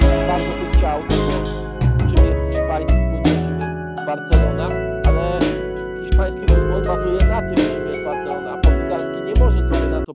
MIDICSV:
0, 0, Header, 1, 7, 480
1, 0, Start_track
1, 0, Key_signature, 4, "minor"
1, 0, Tempo, 719424
1, 7, Time_signature, 6, 3, 24, 8
1, 6703, End_track
2, 0, Start_track
2, 0, Title_t, "Electric slide guitar"
2, 0, Program_c, 0, 29
2, 1452, Note_on_c, 0, 71, 78
2, 1697, Note_off_c, 0, 71, 0
2, 1699, Note_on_c, 0, 75, 79
2, 1921, Note_off_c, 0, 75, 0
2, 1924, Note_on_c, 0, 76, 83
2, 2165, Note_off_c, 0, 76, 0
2, 2168, Note_on_c, 0, 78, 89
2, 2233, Note_off_c, 0, 78, 0
2, 2408, Note_on_c, 0, 80, 74
2, 2651, Note_off_c, 0, 80, 0
2, 2653, Note_on_c, 0, 78, 92
2, 2890, Note_off_c, 0, 78, 0
2, 2893, Note_on_c, 0, 76, 79
2, 2957, Note_off_c, 0, 76, 0
2, 3139, Note_on_c, 0, 76, 81
2, 3378, Note_on_c, 0, 73, 80
2, 3380, Note_off_c, 0, 76, 0
2, 3597, Note_off_c, 0, 73, 0
2, 3617, Note_on_c, 0, 71, 76
2, 4126, Note_off_c, 0, 71, 0
2, 4290, Note_on_c, 0, 71, 70
2, 4332, Note_off_c, 0, 71, 0
2, 4339, Note_on_c, 0, 72, 82
2, 4557, Note_off_c, 0, 72, 0
2, 4577, Note_on_c, 0, 75, 79
2, 4814, Note_off_c, 0, 75, 0
2, 4816, Note_on_c, 0, 76, 93
2, 5296, Note_off_c, 0, 76, 0
2, 5298, Note_on_c, 0, 78, 71
2, 5416, Note_off_c, 0, 78, 0
2, 5420, Note_on_c, 0, 80, 86
2, 5537, Note_off_c, 0, 80, 0
2, 5544, Note_on_c, 0, 78, 81
2, 5774, Note_off_c, 0, 78, 0
2, 5777, Note_on_c, 0, 76, 78
2, 6703, Note_off_c, 0, 76, 0
2, 6703, End_track
3, 0, Start_track
3, 0, Title_t, "Grand piano"
3, 0, Program_c, 1, 0
3, 0, Control_c, 1, 64, 127
3, 3, Note_on_c, 1, 61, 85
3, 5, Note_on_c, 1, 64, 82
3, 13, Note_on_c, 1, 44, 67
3, 14, Note_on_c, 1, 68, 84
3, 16, Control_c, 1, 64, 0
3, 19, Note_on_c, 1, 73, 72
3, 23, Note_on_c, 1, 75, 74
3, 59, Note_off_c, 1, 75, 0
3, 68, Note_on_c, 1, 76, 83
3, 117, Control_c, 1, 64, 127
3, 531, Note_off_c, 1, 61, 0
3, 532, Note_off_c, 1, 64, 0
3, 537, Note_off_c, 1, 68, 0
3, 539, Note_off_c, 1, 73, 0
3, 563, Note_off_c, 1, 76, 0
3, 703, Note_off_c, 1, 44, 0
3, 724, Note_on_c, 1, 66, 70
3, 730, Note_on_c, 1, 44, 74
3, 730, Note_on_c, 1, 68, 67
3, 736, Control_c, 1, 64, 0
3, 738, Note_on_c, 1, 69, 50
3, 743, Note_on_c, 1, 75, 79
3, 776, Note_off_c, 1, 69, 0
3, 782, Note_on_c, 1, 84, 64
3, 868, Control_c, 1, 64, 127
3, 1252, Note_off_c, 1, 66, 0
3, 1254, Note_off_c, 1, 68, 0
3, 1261, Note_off_c, 1, 75, 0
3, 1280, Note_off_c, 1, 84, 0
3, 1422, Note_off_c, 1, 44, 0
3, 1432, Note_on_c, 1, 63, 67
3, 1439, Note_on_c, 1, 64, 56
3, 1444, Note_on_c, 1, 68, 57
3, 1447, Note_on_c, 1, 49, 49
3, 1451, Note_on_c, 1, 71, 59
3, 1454, Note_on_c, 1, 73, 75
3, 1458, Control_c, 1, 64, 0
3, 1558, Control_c, 1, 64, 127
3, 1966, Note_off_c, 1, 63, 0
3, 1969, Note_off_c, 1, 64, 0
3, 1972, Note_off_c, 1, 68, 0
3, 1975, Note_off_c, 1, 71, 0
3, 1977, Note_off_c, 1, 73, 0
3, 2141, Note_off_c, 1, 49, 0
3, 2162, Note_on_c, 1, 64, 51
3, 2166, Note_on_c, 1, 66, 49
3, 2172, Note_on_c, 1, 52, 52
3, 2173, Note_on_c, 1, 68, 53
3, 2175, Control_c, 1, 64, 0
3, 2178, Note_on_c, 1, 73, 50
3, 2183, Note_on_c, 1, 74, 60
3, 2310, Control_c, 1, 64, 127
3, 2691, Note_off_c, 1, 64, 0
3, 2692, Note_off_c, 1, 66, 0
3, 2696, Note_off_c, 1, 68, 0
3, 2699, Note_off_c, 1, 73, 0
3, 2701, Note_off_c, 1, 74, 0
3, 2863, Note_off_c, 1, 52, 0
3, 2877, Note_on_c, 1, 64, 64
3, 2886, Note_on_c, 1, 66, 61
3, 2889, Note_on_c, 1, 57, 59
3, 2890, Note_on_c, 1, 69, 66
3, 2897, Control_c, 1, 64, 0
3, 2897, Note_on_c, 1, 71, 58
3, 2901, Note_on_c, 1, 72, 64
3, 2938, Note_off_c, 1, 72, 0
3, 2946, Note_on_c, 1, 73, 69
3, 3030, Control_c, 1, 64, 127
3, 3408, Note_off_c, 1, 64, 0
3, 3413, Note_off_c, 1, 66, 0
3, 3414, Note_off_c, 1, 69, 0
3, 3418, Note_off_c, 1, 71, 0
3, 3443, Note_off_c, 1, 73, 0
3, 3582, Note_off_c, 1, 57, 0
3, 3594, Note_on_c, 1, 64, 54
3, 3599, Note_on_c, 1, 66, 53
3, 3604, Note_on_c, 1, 69, 53
3, 3610, Note_on_c, 1, 71, 50
3, 3616, Note_on_c, 1, 73, 59
3, 4127, Note_off_c, 1, 64, 0
3, 4129, Note_off_c, 1, 66, 0
3, 4132, Note_off_c, 1, 69, 0
3, 4135, Note_off_c, 1, 71, 0
3, 4138, Note_off_c, 1, 73, 0
3, 4317, Note_on_c, 1, 64, 64
3, 4322, Note_on_c, 1, 66, 57
3, 4330, Note_on_c, 1, 68, 66
3, 4331, Note_on_c, 1, 44, 56
3, 4335, Control_c, 1, 64, 0
3, 4335, Note_on_c, 1, 69, 62
3, 4339, Note_on_c, 1, 72, 72
3, 4464, Control_c, 1, 64, 127
3, 4848, Note_off_c, 1, 64, 0
3, 4851, Note_off_c, 1, 66, 0
3, 4855, Note_off_c, 1, 68, 0
3, 4857, Note_off_c, 1, 69, 0
3, 4859, Note_off_c, 1, 72, 0
3, 5023, Note_off_c, 1, 44, 0
3, 5033, Note_on_c, 1, 64, 57
3, 5038, Note_on_c, 1, 66, 52
3, 5046, Note_on_c, 1, 68, 53
3, 5049, Note_on_c, 1, 69, 49
3, 5058, Note_on_c, 1, 72, 70
3, 5566, Note_off_c, 1, 64, 0
3, 5569, Note_off_c, 1, 66, 0
3, 5572, Note_off_c, 1, 68, 0
3, 5574, Note_off_c, 1, 69, 0
3, 5578, Note_off_c, 1, 72, 0
3, 5758, Note_on_c, 1, 61, 67
3, 5766, Note_on_c, 1, 64, 64
3, 5768, Note_on_c, 1, 66, 61
3, 5769, Note_on_c, 1, 49, 54
3, 5774, Note_on_c, 1, 71, 59
3, 5776, Control_c, 1, 64, 0
3, 5782, Note_on_c, 1, 73, 73
3, 5891, Control_c, 1, 64, 127
3, 6288, Note_off_c, 1, 61, 0
3, 6292, Note_off_c, 1, 64, 0
3, 6293, Note_off_c, 1, 66, 0
3, 6296, Note_off_c, 1, 71, 0
3, 6300, Note_off_c, 1, 73, 0
3, 6461, Note_off_c, 1, 49, 0
3, 6473, Note_on_c, 1, 61, 71
3, 6475, Note_on_c, 1, 64, 59
3, 6482, Note_on_c, 1, 66, 63
3, 6489, Note_on_c, 1, 71, 60
3, 6494, Note_on_c, 1, 76, 74
3, 6703, Note_off_c, 1, 61, 0
3, 6703, Note_off_c, 1, 64, 0
3, 6703, Note_off_c, 1, 66, 0
3, 6703, Note_off_c, 1, 71, 0
3, 6703, Note_off_c, 1, 76, 0
3, 6703, End_track
4, 0, Start_track
4, 0, Title_t, "String section"
4, 0, Program_c, 2, 48
4, 0, Note_on_c, 2, 59, 70
4, 0, Note_on_c, 2, 64, 70
4, 0, Note_on_c, 2, 68, 84
4, 949, Note_off_c, 2, 64, 0
4, 950, Note_off_c, 2, 59, 0
4, 978, Note_off_c, 2, 68, 0
4, 6703, End_track
5, 0, Start_track
5, 0, Title_t, "Tonewheel organ"
5, 0, Program_c, 3, 16
5, 0, Note_on_c, 3, 52, 63
5, 0, Note_on_c, 3, 68, 71
5, 12, Note_on_c, 3, 56, 60
5, 12, Note_on_c, 3, 61, 59
5, 706, Note_off_c, 3, 68, 0
5, 708, Note_off_c, 3, 52, 0
5, 722, Note_off_c, 3, 61, 0
5, 727, Note_on_c, 3, 66, 67
5, 728, Note_on_c, 3, 48, 60
5, 1435, Note_off_c, 3, 56, 0
5, 1440, Note_off_c, 3, 66, 0
5, 1441, Note_off_c, 3, 48, 0
5, 1451, Note_on_c, 3, 52, 55
5, 1452, Note_on_c, 3, 49, 57
5, 1452, Note_on_c, 3, 61, 67
5, 1453, Note_on_c, 3, 59, 58
5, 2162, Note_off_c, 3, 52, 0
5, 2163, Note_off_c, 3, 59, 0
5, 2163, Note_off_c, 3, 61, 0
5, 2172, Note_on_c, 3, 50, 58
5, 2172, Note_on_c, 3, 56, 51
5, 2172, Note_on_c, 3, 66, 65
5, 2878, Note_off_c, 3, 66, 0
5, 2882, Note_on_c, 3, 54, 63
5, 2883, Note_off_c, 3, 50, 0
5, 2883, Note_off_c, 3, 56, 0
5, 2886, Note_on_c, 3, 59, 56
5, 2886, Note_on_c, 3, 66, 60
5, 4304, Note_off_c, 3, 49, 0
5, 4313, Note_off_c, 3, 59, 0
5, 4322, Note_on_c, 3, 64, 54
5, 4326, Note_on_c, 3, 60, 52
5, 5738, Note_off_c, 3, 54, 0
5, 5740, Note_off_c, 3, 66, 0
5, 5750, Note_off_c, 3, 64, 0
5, 5752, Note_off_c, 3, 60, 0
5, 5758, Note_on_c, 3, 52, 60
5, 5760, Note_on_c, 3, 59, 55
5, 5763, Note_on_c, 3, 64, 51
5, 5764, Note_on_c, 3, 66, 63
5, 6703, Note_off_c, 3, 52, 0
5, 6703, Note_off_c, 3, 59, 0
5, 6703, Note_off_c, 3, 64, 0
5, 6703, Note_off_c, 3, 66, 0
5, 6703, End_track
6, 0, Start_track
6, 0, Title_t, "Fingered electric bass"
6, 0, Program_c, 4, 33
6, 8, Note_on_c, 4, 32, 83
6, 491, Note_off_c, 4, 32, 0
6, 491, Note_on_c, 4, 30, 78
6, 710, Note_off_c, 4, 30, 0
6, 727, Note_on_c, 4, 32, 81
6, 1181, Note_off_c, 4, 32, 0
6, 1208, Note_on_c, 4, 36, 71
6, 1428, Note_off_c, 4, 36, 0
6, 1447, Note_on_c, 4, 37, 78
6, 1901, Note_off_c, 4, 37, 0
6, 1927, Note_on_c, 4, 35, 70
6, 2148, Note_off_c, 4, 35, 0
6, 2165, Note_on_c, 4, 40, 72
6, 2620, Note_off_c, 4, 40, 0
6, 2886, Note_on_c, 4, 33, 83
6, 3340, Note_off_c, 4, 33, 0
6, 3365, Note_on_c, 4, 32, 80
6, 4300, Note_off_c, 4, 32, 0
6, 4324, Note_on_c, 4, 32, 94
6, 4779, Note_off_c, 4, 32, 0
6, 4807, Note_on_c, 4, 30, 67
6, 5763, Note_off_c, 4, 30, 0
6, 5763, Note_on_c, 4, 37, 87
6, 6218, Note_off_c, 4, 37, 0
6, 6243, Note_on_c, 4, 35, 76
6, 6703, Note_off_c, 4, 35, 0
6, 6703, End_track
7, 0, Start_track
7, 0, Title_t, "Drums"
7, 9, Note_on_c, 9, 36, 89
7, 9, Note_on_c, 9, 42, 85
7, 17, Note_on_c, 9, 54, 50
7, 76, Note_off_c, 9, 36, 0
7, 76, Note_off_c, 9, 42, 0
7, 83, Note_off_c, 9, 54, 0
7, 243, Note_on_c, 9, 42, 42
7, 255, Note_on_c, 9, 54, 50
7, 310, Note_off_c, 9, 42, 0
7, 321, Note_off_c, 9, 54, 0
7, 487, Note_on_c, 9, 42, 50
7, 490, Note_on_c, 9, 36, 75
7, 553, Note_off_c, 9, 42, 0
7, 557, Note_off_c, 9, 36, 0
7, 733, Note_on_c, 9, 54, 72
7, 734, Note_on_c, 9, 38, 60
7, 799, Note_off_c, 9, 54, 0
7, 801, Note_off_c, 9, 38, 0
7, 854, Note_on_c, 9, 38, 52
7, 921, Note_off_c, 9, 38, 0
7, 969, Note_on_c, 9, 54, 58
7, 1036, Note_off_c, 9, 54, 0
7, 1209, Note_on_c, 9, 45, 92
7, 1276, Note_off_c, 9, 45, 0
7, 1330, Note_on_c, 9, 43, 83
7, 1397, Note_off_c, 9, 43, 0
7, 1447, Note_on_c, 9, 36, 84
7, 1447, Note_on_c, 9, 42, 82
7, 1513, Note_off_c, 9, 42, 0
7, 1514, Note_off_c, 9, 36, 0
7, 1682, Note_on_c, 9, 42, 46
7, 1748, Note_off_c, 9, 42, 0
7, 1921, Note_on_c, 9, 42, 46
7, 1927, Note_on_c, 9, 36, 69
7, 1988, Note_off_c, 9, 42, 0
7, 1994, Note_off_c, 9, 36, 0
7, 2165, Note_on_c, 9, 42, 74
7, 2169, Note_on_c, 9, 38, 101
7, 2232, Note_off_c, 9, 42, 0
7, 2236, Note_off_c, 9, 38, 0
7, 2408, Note_on_c, 9, 42, 39
7, 2475, Note_off_c, 9, 42, 0
7, 2649, Note_on_c, 9, 42, 36
7, 2716, Note_off_c, 9, 42, 0
7, 2885, Note_on_c, 9, 42, 81
7, 2886, Note_on_c, 9, 36, 93
7, 2952, Note_off_c, 9, 36, 0
7, 2952, Note_off_c, 9, 42, 0
7, 3119, Note_on_c, 9, 42, 42
7, 3185, Note_off_c, 9, 42, 0
7, 3360, Note_on_c, 9, 42, 50
7, 3365, Note_on_c, 9, 36, 73
7, 3427, Note_off_c, 9, 42, 0
7, 3432, Note_off_c, 9, 36, 0
7, 3606, Note_on_c, 9, 42, 87
7, 3610, Note_on_c, 9, 38, 93
7, 3673, Note_off_c, 9, 42, 0
7, 3677, Note_off_c, 9, 38, 0
7, 3845, Note_on_c, 9, 42, 37
7, 3912, Note_off_c, 9, 42, 0
7, 4084, Note_on_c, 9, 36, 71
7, 4084, Note_on_c, 9, 42, 35
7, 4150, Note_off_c, 9, 36, 0
7, 4151, Note_off_c, 9, 42, 0
7, 4324, Note_on_c, 9, 42, 84
7, 4325, Note_on_c, 9, 36, 87
7, 4391, Note_off_c, 9, 36, 0
7, 4391, Note_off_c, 9, 42, 0
7, 4562, Note_on_c, 9, 42, 42
7, 4629, Note_off_c, 9, 42, 0
7, 4799, Note_on_c, 9, 42, 50
7, 4805, Note_on_c, 9, 36, 75
7, 4865, Note_off_c, 9, 42, 0
7, 4872, Note_off_c, 9, 36, 0
7, 5046, Note_on_c, 9, 42, 83
7, 5050, Note_on_c, 9, 38, 100
7, 5113, Note_off_c, 9, 42, 0
7, 5117, Note_off_c, 9, 38, 0
7, 5283, Note_on_c, 9, 42, 43
7, 5350, Note_off_c, 9, 42, 0
7, 5523, Note_on_c, 9, 42, 39
7, 5589, Note_off_c, 9, 42, 0
7, 5760, Note_on_c, 9, 42, 77
7, 5762, Note_on_c, 9, 36, 100
7, 5827, Note_off_c, 9, 42, 0
7, 5829, Note_off_c, 9, 36, 0
7, 5996, Note_on_c, 9, 42, 47
7, 6063, Note_off_c, 9, 42, 0
7, 6238, Note_on_c, 9, 42, 45
7, 6243, Note_on_c, 9, 36, 70
7, 6305, Note_off_c, 9, 42, 0
7, 6310, Note_off_c, 9, 36, 0
7, 6488, Note_on_c, 9, 38, 51
7, 6555, Note_off_c, 9, 38, 0
7, 6703, End_track
0, 0, End_of_file